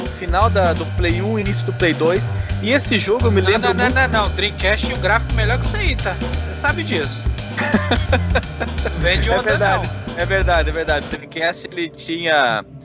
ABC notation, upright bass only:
X:1
M:4/4
L:1/8
Q:"Swing" 1/4=172
K:Eb
V:1 name="Upright bass" clef=bass
E,, z F,,2 G,,2 =A,,2 | B,,2 C,2 (3B,, G,, E,, G,,2 | A,, z _G,,2 F,,2 (3_F,, E,, C,, | E,,2 _D,,2 C,,2 B,,,2 |
A,,,2 C,,2 E,,2 A,,2 | =A,,2 _A,,2 _G,,2 F,,2 | E,,2 _D,,2 C,, z B,,,2 | G,,, z B,,,2 C,, z E,, z |]